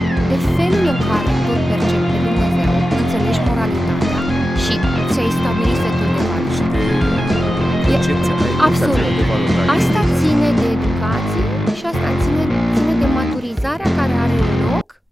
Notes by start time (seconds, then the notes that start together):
Already playing: F2 C6
0.02 C3 F3
0.17 F1, kick, crash
0.31 C3 F3, snare
0.44 F1 F2 C3 F3 C6, kick, clap, crash
0.57 C3 F3
0.71 F1 F2 C3 G#5, snare, clap, crash
0.75 F3
0.85 F5
0.99 F1 F2 C3 D#5, snare
1.04 F3
1.12 C3 F3, snare
1.17 C5
1.26 F1 F2 C3 F3 G#4, kick, crash
1.40 C3 F3
1.45 F4
1.52 F1 D#4, crash
1.67 C3 F3
1.80 F1 F2 C3 F3, snare, clap, crash
1.84 F4
2.08 F1 F2 C3, crash
2.12 F3
2.23 C3 F3
2.36 F1, kick, crash
2.50 C3 F3
2.63 F1 F2 C3 F3, kick, crash
2.77 F3, snare
2.81 C3
2.90 F1 F2 C3 F3, snare, clap, crash
3.17 F1 F2 C3 F3, crash
3.32 C3 F3
3.45 F1 F2 C3 F3, kick, crash
3.58 C3 F3
3.72 F1, crash
3.85 C3 F3
3.99 F1 F2 C3 F3, snare, clap, crash
4.05 D#5
4.18 F5
4.26 F1 F2 C3 F3 G#5, crash
4.41 C3 F3
4.55 F1, kick, crash
4.69 F3
4.73 C3
4.82 F1 F2 C3 F3 F5, kick, crash
4.96 F3 D#5, snare
5.00 C3
5.09 F1 F2 C3 C5, snare, clap, crash
5.14 F3
5.36 F1 F2 C3 F3, crash
5.50 C3 F3
5.63 F1 F2 C3 F3, kick, crash
5.77 C3 F3
5.92 F1, crash
6.06 C3 F3
6.18 F1 F2 C3 F3, snare, clap, crash
6.46 F1 F2 C3 F3, crash
6.60 C3 F3
6.74 F1 C6, kick, crash
6.88 C3 F3 G#5
7.01 F1 F2 C3 F5, kick, crash
7.06 F3
7.16 C3 F3 G#5
7.28 F1 F2 C3 F3, snare, clap, crash
7.33 F5
7.42 D#5
7.56 F1 F2 C3 F3, crash
7.60 C5
7.71 C3 F3 D#5
7.84 F1 F2 C3 F3 C5, kick, crash
7.97 C3 F3
8.12 F1 C5, crash
8.24 C3 F3
8.39 F1 F2 C3 F3, snare, clap, crash
8.65 F1 F2 C3, crash
8.69 F3
8.79 C3 F3
8.93 F1 A5 C6, kick, crash
9.06 C3 F3
9.19 F1 F2 C3 A5, kick, clap, crash
9.24 F3 C6
9.33 C3 F3
9.47 F1 F2 C3 F3 C6, snare, clap, crash
9.51 A5
9.73 F1 F2 C3 F3 C6, snare
9.88 C3 F3, snare
10.02 F1 F2 C3 F3, kick, crash
10.29 A#1 A#2 F3 A#3
10.57 F1 F2 C3 F3, snare, crash
10.84 kick
11.11 G#1 G#2 D#3 G#3, crash
11.39 kick
11.66 muted distorted electric guitar stroke, snare, crash
11.93 F1 F2 C3 F3
12.09 snare
12.21 kick, crash
12.49 A#1 A#2 F3 A#3
12.76 snare, crash
13.03 D#2 D#3 A#3 D#4, kick
13.31 muted picked electric bass stroke, muted distorted electric guitar stroke, crash
13.57 kick
13.84 F1 F2 C3 F3, snare, crash
14.26 snare
14.38 F1 F2 C3 F3, kick, crash
14.66 A#1 A#2 F3 A#3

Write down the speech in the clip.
de felul în care tu îl percepi pe Dumnezeu, înțelegi moralitatea și ți-ai stabilit setul de valori. Și de uh, concepția, e, exact, setul de valori, da, Asta ține asta. de educație și asta ține, ține de maturizarea care are loc